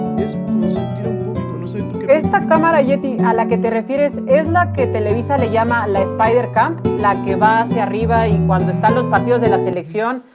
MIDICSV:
0, 0, Header, 1, 2, 480
1, 0, Start_track
1, 0, Key_signature, 1, "major"
1, 0, Tempo, 581959
1, 623, Time_signature, 3, 2, 24, 8
1, 1594, Tempo, 628931
1, 3514, Tempo, 609756
1, 4474, Tempo, 583090
1, 7820, End_track
2, 0, Start_track
2, 0, Title_t, "Nylon-string guitar"
2, 0, Program_c, 0, 24
2, 0, Note_on_c, 0, 50, 61
2, 0, Note_on_c, 0, 54, 48
2, 0, Note_on_c, 0, 69, 56
2, 0, Note_on_c, 0, 78, 73
2, 45, Note_on_c, 0, 57, 42
2, 143, Note_off_c, 0, 78, 0
2, 144, Note_off_c, 0, 69, 0
2, 146, Note_on_c, 0, 76, 79
2, 154, Note_on_c, 0, 67, 60
2, 263, Note_off_c, 0, 54, 0
2, 273, Note_on_c, 0, 54, 42
2, 380, Note_off_c, 0, 57, 0
2, 390, Note_on_c, 0, 57, 50
2, 482, Note_off_c, 0, 67, 0
2, 488, Note_off_c, 0, 76, 0
2, 502, Note_off_c, 0, 54, 0
2, 512, Note_on_c, 0, 54, 39
2, 516, Note_on_c, 0, 74, 76
2, 524, Note_on_c, 0, 66, 60
2, 585, Note_off_c, 0, 50, 0
2, 617, Note_off_c, 0, 54, 0
2, 620, Note_on_c, 0, 47, 56
2, 625, Note_off_c, 0, 57, 0
2, 625, Note_off_c, 0, 66, 0
2, 625, Note_on_c, 0, 76, 96
2, 628, Note_off_c, 0, 74, 0
2, 634, Note_on_c, 0, 67, 74
2, 743, Note_on_c, 0, 55, 52
2, 851, Note_off_c, 0, 67, 0
2, 852, Note_off_c, 0, 55, 0
2, 852, Note_off_c, 0, 76, 0
2, 858, Note_on_c, 0, 74, 65
2, 862, Note_on_c, 0, 55, 38
2, 869, Note_on_c, 0, 66, 52
2, 980, Note_off_c, 0, 55, 0
2, 990, Note_on_c, 0, 55, 39
2, 1090, Note_off_c, 0, 66, 0
2, 1092, Note_off_c, 0, 74, 0
2, 1103, Note_off_c, 0, 55, 0
2, 1112, Note_on_c, 0, 55, 49
2, 1115, Note_on_c, 0, 72, 83
2, 1124, Note_on_c, 0, 64, 67
2, 1226, Note_off_c, 0, 55, 0
2, 1235, Note_on_c, 0, 55, 42
2, 1339, Note_off_c, 0, 55, 0
2, 1349, Note_on_c, 0, 55, 42
2, 1455, Note_off_c, 0, 64, 0
2, 1460, Note_off_c, 0, 72, 0
2, 1462, Note_off_c, 0, 55, 0
2, 1471, Note_on_c, 0, 55, 38
2, 1475, Note_on_c, 0, 71, 70
2, 1484, Note_on_c, 0, 62, 51
2, 1564, Note_off_c, 0, 47, 0
2, 1592, Note_off_c, 0, 62, 0
2, 1594, Note_off_c, 0, 55, 0
2, 1596, Note_off_c, 0, 71, 0
2, 1596, Note_on_c, 0, 48, 47
2, 1599, Note_on_c, 0, 69, 64
2, 1605, Note_on_c, 0, 60, 47
2, 1706, Note_on_c, 0, 57, 35
2, 1813, Note_off_c, 0, 60, 0
2, 1816, Note_off_c, 0, 69, 0
2, 1826, Note_on_c, 0, 55, 46
2, 1826, Note_on_c, 0, 67, 75
2, 1834, Note_on_c, 0, 59, 55
2, 1939, Note_off_c, 0, 57, 0
2, 1948, Note_on_c, 0, 57, 39
2, 2047, Note_off_c, 0, 48, 0
2, 2048, Note_off_c, 0, 59, 0
2, 2051, Note_off_c, 0, 67, 0
2, 2059, Note_off_c, 0, 55, 0
2, 2062, Note_on_c, 0, 50, 47
2, 2063, Note_off_c, 0, 57, 0
2, 2067, Note_on_c, 0, 67, 77
2, 2070, Note_on_c, 0, 62, 55
2, 2185, Note_on_c, 0, 57, 41
2, 2300, Note_off_c, 0, 50, 0
2, 2303, Note_on_c, 0, 54, 41
2, 2418, Note_off_c, 0, 57, 0
2, 2427, Note_on_c, 0, 57, 40
2, 2525, Note_off_c, 0, 62, 0
2, 2534, Note_off_c, 0, 67, 0
2, 2537, Note_off_c, 0, 54, 0
2, 2546, Note_off_c, 0, 57, 0
2, 2546, Note_on_c, 0, 54, 46
2, 2551, Note_on_c, 0, 66, 67
2, 2555, Note_on_c, 0, 57, 43
2, 2656, Note_off_c, 0, 57, 0
2, 2665, Note_on_c, 0, 57, 40
2, 2787, Note_off_c, 0, 54, 0
2, 2796, Note_on_c, 0, 54, 41
2, 2900, Note_off_c, 0, 57, 0
2, 2909, Note_on_c, 0, 57, 39
2, 3134, Note_off_c, 0, 54, 0
2, 3143, Note_on_c, 0, 54, 33
2, 3242, Note_off_c, 0, 66, 0
2, 3261, Note_off_c, 0, 57, 0
2, 3270, Note_on_c, 0, 57, 37
2, 3387, Note_off_c, 0, 54, 0
2, 3396, Note_on_c, 0, 54, 38
2, 3514, Note_off_c, 0, 57, 0
2, 3515, Note_on_c, 0, 43, 55
2, 3516, Note_off_c, 0, 54, 0
2, 3767, Note_on_c, 0, 55, 39
2, 3770, Note_on_c, 0, 69, 74
2, 3779, Note_on_c, 0, 66, 61
2, 3997, Note_off_c, 0, 66, 0
2, 3999, Note_off_c, 0, 69, 0
2, 4012, Note_on_c, 0, 71, 76
2, 4016, Note_on_c, 0, 50, 53
2, 4024, Note_on_c, 0, 67, 65
2, 4236, Note_off_c, 0, 67, 0
2, 4236, Note_off_c, 0, 71, 0
2, 4246, Note_on_c, 0, 59, 44
2, 4250, Note_on_c, 0, 76, 91
2, 4257, Note_on_c, 0, 72, 75
2, 4467, Note_off_c, 0, 72, 0
2, 4470, Note_off_c, 0, 76, 0
2, 4471, Note_off_c, 0, 50, 0
2, 4478, Note_off_c, 0, 55, 0
2, 4480, Note_on_c, 0, 50, 42
2, 4483, Note_on_c, 0, 74, 69
2, 4495, Note_on_c, 0, 71, 56
2, 4706, Note_off_c, 0, 59, 0
2, 4709, Note_off_c, 0, 71, 0
2, 4710, Note_off_c, 0, 74, 0
2, 4714, Note_on_c, 0, 72, 93
2, 4716, Note_on_c, 0, 59, 55
2, 4723, Note_on_c, 0, 69, 67
2, 4928, Note_off_c, 0, 43, 0
2, 4947, Note_off_c, 0, 69, 0
2, 4949, Note_on_c, 0, 47, 60
2, 4950, Note_off_c, 0, 72, 0
2, 4951, Note_on_c, 0, 71, 88
2, 4961, Note_off_c, 0, 59, 0
2, 4963, Note_off_c, 0, 50, 0
2, 4964, Note_on_c, 0, 67, 71
2, 5202, Note_on_c, 0, 55, 52
2, 5420, Note_off_c, 0, 67, 0
2, 5425, Note_off_c, 0, 71, 0
2, 5445, Note_on_c, 0, 59, 62
2, 5445, Note_on_c, 0, 69, 107
2, 5452, Note_on_c, 0, 66, 82
2, 5558, Note_off_c, 0, 69, 0
2, 5562, Note_on_c, 0, 71, 91
2, 5564, Note_off_c, 0, 66, 0
2, 5570, Note_on_c, 0, 67, 57
2, 5665, Note_off_c, 0, 67, 0
2, 5672, Note_off_c, 0, 55, 0
2, 5675, Note_on_c, 0, 67, 85
2, 5681, Note_on_c, 0, 55, 49
2, 5684, Note_off_c, 0, 71, 0
2, 5687, Note_on_c, 0, 64, 69
2, 5798, Note_off_c, 0, 64, 0
2, 5801, Note_on_c, 0, 69, 80
2, 5805, Note_off_c, 0, 67, 0
2, 5811, Note_on_c, 0, 66, 71
2, 5901, Note_off_c, 0, 59, 0
2, 5910, Note_on_c, 0, 59, 49
2, 5913, Note_off_c, 0, 66, 0
2, 5916, Note_on_c, 0, 67, 82
2, 5917, Note_off_c, 0, 55, 0
2, 5920, Note_on_c, 0, 62, 61
2, 5928, Note_off_c, 0, 69, 0
2, 6145, Note_off_c, 0, 62, 0
2, 6148, Note_off_c, 0, 67, 0
2, 6148, Note_on_c, 0, 55, 58
2, 6154, Note_on_c, 0, 71, 104
2, 6158, Note_on_c, 0, 67, 73
2, 6378, Note_off_c, 0, 47, 0
2, 6395, Note_on_c, 0, 40, 70
2, 6403, Note_off_c, 0, 55, 0
2, 6404, Note_off_c, 0, 59, 0
2, 6503, Note_off_c, 0, 67, 0
2, 6511, Note_off_c, 0, 71, 0
2, 6518, Note_on_c, 0, 67, 96
2, 6525, Note_on_c, 0, 64, 65
2, 6640, Note_on_c, 0, 52, 55
2, 6643, Note_off_c, 0, 64, 0
2, 6644, Note_off_c, 0, 67, 0
2, 6647, Note_on_c, 0, 66, 87
2, 6656, Note_on_c, 0, 62, 62
2, 6878, Note_off_c, 0, 62, 0
2, 6880, Note_off_c, 0, 66, 0
2, 6884, Note_off_c, 0, 40, 0
2, 6884, Note_on_c, 0, 67, 91
2, 6887, Note_on_c, 0, 47, 61
2, 6899, Note_on_c, 0, 64, 71
2, 7113, Note_off_c, 0, 67, 0
2, 7114, Note_off_c, 0, 64, 0
2, 7118, Note_on_c, 0, 59, 60
2, 7123, Note_on_c, 0, 72, 98
2, 7129, Note_on_c, 0, 69, 67
2, 7339, Note_off_c, 0, 47, 0
2, 7347, Note_off_c, 0, 69, 0
2, 7347, Note_off_c, 0, 72, 0
2, 7348, Note_on_c, 0, 47, 52
2, 7350, Note_on_c, 0, 71, 89
2, 7354, Note_off_c, 0, 52, 0
2, 7363, Note_on_c, 0, 67, 60
2, 7576, Note_off_c, 0, 59, 0
2, 7582, Note_off_c, 0, 71, 0
2, 7583, Note_off_c, 0, 67, 0
2, 7585, Note_on_c, 0, 59, 63
2, 7590, Note_on_c, 0, 69, 107
2, 7596, Note_on_c, 0, 66, 81
2, 7817, Note_off_c, 0, 66, 0
2, 7820, Note_off_c, 0, 47, 0
2, 7820, Note_off_c, 0, 59, 0
2, 7820, Note_off_c, 0, 69, 0
2, 7820, End_track
0, 0, End_of_file